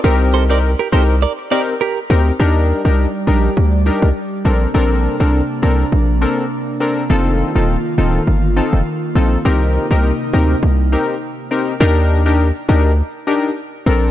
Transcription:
0.04 0.75 C2 loud
0.04 0.46 C4 medium
0.04 0.46 D#4 medium
0.04 0.46 G4 medium
0.04 0.15 G4 medium
0.04 0.46 A#4 loud
0.04 0.14 A#4 medium
0.34 0.44 A4 medium
0.34 0.43 C5 medium
0.49 0.71 C4 medium
0.49 0.71 D#4 medium
0.49 0.71 G4 medium
0.49 0.71 A#4 medium
0.49 0.58 A#4 medium
0.49 0.58 D5 medium
0.79 0.88 G4 medium
0.79 0.87 A#4 medium
0.92 1.26 C2 medium
0.92 1.15 C4 medium
0.92 1.15 D#4 medium
0.92 1.15 G4 medium
0.92 1.03 A4 medium
0.92 1.15 A#4 medium
0.92 1.02 C5 medium
1.22 1.32 A#4 medium
1.22 1.32 D5 medium
1.51 1.74 C4 medium
1.51 1.74 D#4 medium
1.51 1.74 G4 medium
1.51 1.74 A#4 medium
1.51 1.62 A#4 medium
1.51 1.61 D5 medium
1.81 1.99 G4 medium
1.81 1.98 A#4 medium
2.10 2.32 D2 medium
2.10 2.33 C4 medium
2.10 2.33 D#4 medium
2.10 2.33 G4 medium
2.10 2.33 A#4 medium
2.39 2.73 D#2 loud
2.39 4.43 G3 medium
2.39 2.81 D4 medium
2.39 2.81 D#4 medium
2.39 4.43 G4 medium
2.39 2.81 G4 medium
2.39 2.81 A#4 medium
2.39 4.43 D5 medium
2.85 3.07 C2 medium
2.85 3.06 D4 medium
2.85 3.06 D#4 medium
2.85 3.06 G4 medium
2.85 3.06 A#4 medium
3.27 3.49 A#1 medium
3.27 3.50 D4 medium
3.27 3.50 D#4 medium
3.27 3.50 G4 medium
3.27 3.50 A#4 medium
3.57 3.90 D2 medium
3.86 4.09 D4 medium
3.86 4.09 D#4 medium
3.86 4.09 G4 medium
3.86 4.09 A#4 medium
4.02 4.12 C2 medium
4.45 4.67 A#1 medium
4.45 7.07 C3 medium
4.45 9.41 A#3 medium
4.45 4.68 C4 medium
4.45 7.07 D4 medium
4.45 4.68 D4 medium
4.45 4.68 A4 medium
4.45 4.68 A#4 medium
4.74 5.08 A#1 loud
4.74 5.16 C4 medium
4.74 5.16 D4 medium
4.74 5.16 A4 medium
4.74 5.16 A#4 medium
5.20 5.42 C2 medium
5.20 5.41 C4 medium
5.20 5.41 D4 medium
5.20 5.41 A4 medium
5.20 5.42 A#4 medium
5.62 5.84 C2 medium
5.62 5.85 C4 medium
5.62 5.85 D4 medium
5.62 5.86 A4 medium
5.62 5.86 A#4 medium
5.92 6.26 A#1 loud
6.21 6.44 C4 medium
6.21 6.44 D4 medium
6.21 6.44 A4 medium
6.21 6.45 A#4 medium
6.80 7.03 C4 medium
6.80 7.03 D4 medium
6.80 7.03 A4 medium
6.80 7.03 A#4 medium
7.10 7.43 F1 loud
7.10 9.43 D#3 medium
7.10 7.51 C4 medium
7.10 7.52 D#4 medium
7.10 7.52 F4 medium
7.10 9.43 F4 medium
7.10 7.52 A4 medium
7.55 7.77 D#1 loud
7.55 7.77 C4 medium
7.55 7.77 D#4 medium
7.55 7.77 F4 medium
7.55 7.77 A4 medium
7.98 8.20 D1 loud
7.98 8.21 C4 medium
7.98 8.21 D#4 medium
7.98 8.21 F4 medium
7.98 8.21 A4 medium
8.27 8.61 G1 medium
8.56 8.79 C4 medium
8.56 8.80 D#4 medium
8.56 8.80 F4 medium
8.56 8.80 A4 medium
8.73 8.83 F1 medium
9.15 9.37 A#1 medium
9.15 9.38 C4 medium
9.15 9.39 D#4 medium
9.15 9.39 F4 medium
9.15 9.39 A4 medium
9.45 9.79 C2 loud
9.45 11.78 C3 medium
9.45 11.78 A#3 medium
9.45 9.87 C4 medium
9.45 11.78 D#4 medium
9.45 9.87 D#4 medium
9.45 9.87 G4 medium
9.45 9.87 A#4 medium
9.91 10.12 C2 medium
9.91 10.12 C4 medium
9.91 10.12 D#4 medium
9.91 10.12 G4 medium
9.91 10.12 A#4 medium
10.33 10.55 D2 medium
10.33 10.56 C4 medium
10.33 10.56 D#4 medium
10.33 10.56 G4 medium
10.33 10.56 A#4 medium
10.63 10.96 C2 loud
10.92 11.15 C4 medium
10.92 11.15 D#4 medium
10.92 11.15 G4 medium
10.92 11.15 A#4 medium
11.51 11.74 C4 medium
11.51 11.74 D#4 medium
11.51 11.74 G4 medium
11.51 11.74 A#4 medium
11.80 12.52 D#2 loud
11.80 12.22 D4 medium
11.80 12.22 D#4 medium
11.80 12.22 G4 medium
11.80 12.22 A#4 loud
12.26 12.47 D4 medium
12.26 12.47 D#4 medium
12.26 12.47 G4 medium
12.26 12.47 A#4 medium
12.69 13.02 D2 medium
12.69 12.91 D4 medium
12.69 12.92 D#4 medium
12.69 12.92 G4 medium
12.69 12.92 A#4 medium
13.27 13.50 D4 medium
13.27 13.50 D#4 medium
13.27 13.50 G4 medium
13.27 13.50 A#4 medium
13.86 14.10 A#1 loud
13.86 14.09 C4 medium
13.86 14.09 D4 medium
13.86 14.09 A4 medium
13.86 14.09 A#4 medium

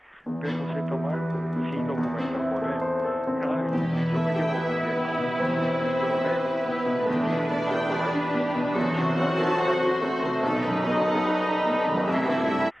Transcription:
0.26 1.94 E2 soft
0.26 3.48 E2 soft
0.47 0.83 B3 soft
0.69 1.04 E4 soft
0.92 1.26 G4 soft
1.13 1.47 B4 soft
1.34 1.68 G4 soft
1.56 1.90 B3 soft
1.76 1.98 B2 soft
1.97 3.68 E2 medium
2.18 2.52 C4 soft
2.39 2.74 E4 soft
2.62 2.96 A4 soft
2.81 3.18 C5 soft
3.05 3.41 A4 soft
3.27 3.63 C4 soft
3.50 3.72 E3 soft
3.71 4.40 E1 soft
3.71 5.36 E2 soft
3.71 4.43 E2 soft
3.71 7.03 E4 soft
3.71 7.03 G4 soft
3.71 3.92 G4 soft
3.71 8.71 B4 soft
3.71 8.72 B4 soft
3.93 4.27 B2 soft
3.93 4.15 B4 soft
4.14 4.57 A3 soft
4.14 4.48 B3 soft
4.14 4.35 E5 soft
4.35 4.69 G4 soft
4.35 4.56 G5 soft
4.55 5.41 B3 soft
4.55 4.90 B4 soft
4.55 4.76 E5 soft
4.76 5.10 E4 soft
4.76 4.98 B4 soft
4.97 5.31 B3 soft
4.97 5.19 G4 soft
5.18 5.39 B2 soft
5.18 5.39 B4 soft
5.39 6.07 E1 soft
5.39 6.10 E2 soft
5.39 7.03 E2 soft
5.39 6.64 C4 medium
5.39 5.59 G4 soft
5.60 5.94 B2 soft
5.60 5.82 B4 soft
5.81 6.15 B3 soft
5.81 6.03 C5 soft
6.02 6.36 G4 soft
6.02 6.24 E5 soft
6.23 6.57 B4 soft
6.23 6.44 C5 soft
6.44 6.78 E4 soft
6.44 6.65 B4 soft
6.64 7.08 B3 medium
6.64 6.99 B3 soft
6.64 6.86 G4 soft
6.86 7.07 B2 soft
6.86 7.07 B4 soft
7.06 7.75 E1 soft
7.06 7.78 E2 soft
7.06 8.72 E2 medium
7.06 7.92 A3 medium
7.06 8.72 D4 soft
7.06 7.26 G4 soft
7.27 7.63 B2 soft
7.27 7.49 B4 soft
7.49 7.84 B3 soft
7.49 7.71 D5 soft
7.70 8.04 G4 soft
7.70 7.91 G5 soft
7.91 8.77 G3 medium
7.91 8.26 B4 soft
7.91 8.12 D5 soft
8.12 8.46 D4 soft
8.12 8.33 B4 soft
8.33 8.67 B3 soft
8.33 8.54 G4 soft
8.53 8.76 B2 soft
8.53 8.75 B4 soft
8.74 9.42 E1 medium
8.74 9.45 E2 medium
8.74 10.39 E2 medium
8.74 10.01 F#3 medium
8.74 10.26 C4 soft
8.74 10.42 F#4 medium
8.74 8.94 A4 soft
8.74 12.07 A4 soft
8.74 10.39 C5 medium
8.96 9.30 C3 soft
8.96 9.17 C5 soft
9.17 9.52 C4 soft
9.17 9.38 F#5 soft
9.37 9.71 A4 soft
9.37 9.58 A5 soft
9.58 9.93 C5 soft
9.58 9.79 F#5 soft
9.79 10.14 F#4 soft
9.79 10.00 C5 soft
10.00 10.42 A3 medium
10.00 10.35 C4 soft
10.00 10.21 A4 soft
10.21 10.43 C3 soft
10.21 10.42 C5 soft
10.42 11.09 B1 medium
10.42 12.03 B1 medium
10.42 11.12 B2 soft
10.42 12.07 D#4 medium
10.42 12.04 D#4 medium
10.42 10.62 A4 medium
10.42 12.04 B4 medium
10.64 10.97 F#2 soft
10.64 10.84 B4 soft
10.84 11.22 F#3 medium
10.84 11.18 B3 soft
10.84 11.05 D#5 soft
11.03 11.39 A4 soft
11.03 11.25 F#5 soft
11.24 12.08 G3 medium
11.24 11.59 B4 soft
11.24 11.45 D#5 soft
11.45 11.79 D#4 soft
11.45 11.66 B4 soft
11.66 12.00 B3 soft
11.66 11.86 A4 soft
11.86 12.08 F#2 soft
11.86 12.07 B4 soft
12.07 12.71 C2 soft
12.07 12.71 C2 medium
12.07 12.71 C3 soft
12.07 12.71 A3 medium
12.07 12.71 E4 soft
12.07 12.26 G4 soft
12.07 12.71 G4 soft
12.07 12.71 E5 soft
12.28 12.61 G2 soft
12.28 12.48 C5 soft
12.48 12.71 G3 soft
12.48 12.69 E5 soft

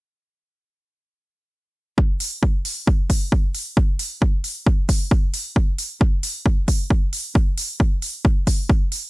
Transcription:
1.98 kick loud
2.20 open hi-hat loud
2.43 kick loud
2.65 open hi-hat medium
2.87 kick loud
3.10 kick medium
3.10 open hi-hat loud
3.32 kick loud
3.55 open hi-hat medium
3.77 kick loud
3.99 open hi-hat loud
4.22 kick loud
4.44 open hi-hat medium
4.66 kick loud
4.89 kick medium
4.89 open hi-hat loud
5.11 kick loud
5.34 open hi-hat medium
5.56 kick loud
5.78 open hi-hat loud
6.01 kick loud
6.23 open hi-hat loud
6.46 kick loud
6.68 kick medium
6.68 open hi-hat loud
6.90 kick loud
7.13 open hi-hat medium
7.35 kick loud
7.58 open hi-hat loud
7.80 kick loud
8.02 open hi-hat medium
8.25 kick loud
8.47 kick medium
8.47 open hi-hat loud
8.70 kick loud
8.92 open hi-hat medium

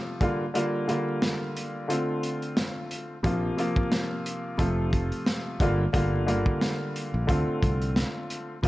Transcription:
0.00 0.20 C3 medium
0.00 0.20 F3 medium
0.00 0.21 A3 medium
0.00 0.21 F4 loud
0.21 0.42 D3 loud
0.21 0.43 G3 medium
0.21 0.43 A#3 medium
0.21 0.43 F4 loud
0.21 kick loud
0.21 closed hi-hat medium
0.54 0.86 D3 loud
0.54 0.86 G3 medium
0.54 0.86 A#3 medium
0.54 0.86 F4 loud
0.54 closed hi-hat loud
0.88 1.86 D3 medium
0.88 1.89 G3 medium
0.88 1.90 A#3 medium
0.88 1.88 F4 loud
0.88 closed hi-hat medium
1.22 snare loud
1.22 closed hi-hat medium
1.57 closed hi-hat medium
1.88 3.14 D3 medium
1.88 3.14 A3 medium
1.88 3.15 C4 medium
1.88 3.15 F4 loud
1.88 closed hi-hat loud
2.23 closed hi-hat medium
2.42 closed hi-hat soft
2.57 snare loud
2.57 closed hi-hat medium
2.91 closed hi-hat medium
3.23 3.50 A#1 loud
3.23 3.55 C3 medium
3.23 3.55 F3 loud
3.23 3.56 A#3 medium
3.23 3.56 F4 loud
3.23 kick loud
3.23 closed hi-hat loud
3.57 4.56 C3 medium
3.57 4.57 F3 medium
3.57 4.59 A#3 loud
3.57 4.58 F4 loud
3.57 closed hi-hat medium
3.76 kick loud
3.92 snare loud
3.92 closed hi-hat medium
4.26 closed hi-hat medium
4.57 5.11 F1 loud
4.57 5.59 C3 medium
4.57 5.60 F3 medium
4.57 5.60 A3 loud
4.57 5.60 F4 loud
4.57 kick loud
4.57 closed hi-hat loud
4.93 kick medium
4.93 closed hi-hat medium
5.12 closed hi-hat soft
5.26 snare loud
5.26 closed hi-hat medium
5.60 5.86 G1 loud
5.60 5.82 D3 loud
5.60 5.82 G3 medium
5.60 5.82 A#3 medium
5.60 5.83 F4 loud
5.60 kick loud
5.60 closed hi-hat medium
5.93 6.46 G1 loud
5.93 6.25 D3 loud
5.93 6.25 G3 medium
5.93 6.25 A#3 medium
5.93 6.26 F4 loud
5.93 kick loud
5.93 closed hi-hat loud
6.26 7.26 D3 medium
6.26 7.28 G3 medium
6.26 7.29 A#3 medium
6.26 7.27 F4 loud
6.26 closed hi-hat medium
6.46 kick loud
6.61 snare loud
6.61 closed hi-hat medium
6.96 closed hi-hat medium
7.14 7.25 A#1 medium
7.27 7.43 D2 loud
7.27 8.53 D3 loud
7.27 8.54 A3 medium
7.27 8.54 C4 medium
7.27 8.54 F4 loud
7.27 kick loud
7.27 closed hi-hat loud
7.48 muted fretless electric bass stroke medium
7.62 8.03 C2 loud
7.62 kick medium
7.62 closed hi-hat medium
7.82 closed hi-hat soft
7.96 snare loud
7.96 closed hi-hat medium
8.30 closed hi-hat medium
8.62 8.68 A#1 loud
8.62 8.68 C3 medium
8.62 8.68 F3 loud
8.62 8.68 A#3 medium
8.62 8.68 F4 loud
8.62 kick loud
8.62 closed hi-hat loud

